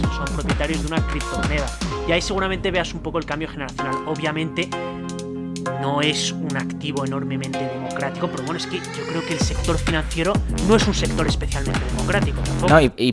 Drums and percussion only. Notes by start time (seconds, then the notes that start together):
0.03 kick, closed hi-hat
0.27 finger snap, snare, closed hi-hat, open hi-hat
0.41 closed hi-hat
0.50 kick, snare, clap, closed hi-hat, open hi-hat
0.64 finger snap, snare, open hi-hat
0.74 closed hi-hat, open hi-hat
0.87 closed hi-hat
0.97 kick, closed hi-hat
1.11 snare, clap
1.21 finger snap, snare, closed hi-hat, open hi-hat
1.34 closed hi-hat
1.44 kick, snare, clap, closed hi-hat
1.58 snare, closed hi-hat
1.68 open hi-hat
1.81 snare, closed hi-hat
1.91 closed hi-hat
2.28 closed hi-hat
2.38 closed hi-hat
2.75 closed hi-hat
2.85 closed hi-hat
3.22 closed hi-hat
3.32 closed hi-hat
3.69 closed hi-hat
3.78 closed hi-hat
4.16 closed hi-hat
4.25 closed hi-hat
4.62 closed hi-hat
4.72 closed hi-hat
5.09 closed hi-hat
5.19 closed hi-hat
5.56 closed hi-hat
5.66 closed hi-hat
6.03 closed hi-hat
6.13 closed hi-hat
6.50 closed hi-hat
6.60 closed hi-hat
6.97 closed hi-hat
7.07 closed hi-hat
7.44 closed hi-hat
7.53 closed hi-hat
7.91 closed hi-hat
8.00 closed hi-hat
8.38 closed hi-hat
8.47 closed hi-hat
8.84 closed hi-hat
8.94 closed hi-hat
9.31 closed hi-hat
9.41 kick, closed hi-hat, crash, shaker
9.55 closed hi-hat, shaker
9.64 closed hi-hat, open hi-hat, shaker
9.78 closed hi-hat, shaker
9.88 kick, snare, clap, closed hi-hat, shaker
10.02 shaker
10.11 closed hi-hat, open hi-hat, shaker
10.25 closed hi-hat, shaker
10.35 kick, closed hi-hat, shaker
10.49 shaker
10.58 closed hi-hat, open hi-hat, shaker
10.72 closed hi-hat, shaker
10.81 kick, snare, clap, closed hi-hat, shaker
10.95 shaker
11.05 closed hi-hat, open hi-hat, shaker
11.19 closed hi-hat, shaker
11.28 kick, closed hi-hat, shaker
11.42 shaker
11.52 snare, closed hi-hat, open hi-hat, shaker
11.66 closed hi-hat, shaker
11.75 kick, snare, clap, closed hi-hat, open hi-hat, shaker
11.89 snare, open hi-hat, shaker
11.99 closed hi-hat, open hi-hat, shaker
12.12 closed hi-hat, shaker
12.22 kick, closed hi-hat, shaker
12.36 snare, shaker
12.46 snare, closed hi-hat, open hi-hat, shaker
12.59 closed hi-hat, shaker
12.69 kick, clap, closed hi-hat, shaker
12.83 closed hi-hat, shaker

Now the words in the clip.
son propietarios de una criptomoneda. Y ahí seguramente veas un poco el cambio generacional. Obviamente no es un activo enormemente democrático, pero bueno, es que yo creo que el sector financiero no es un sector especialmente democrático tampoco. No, y,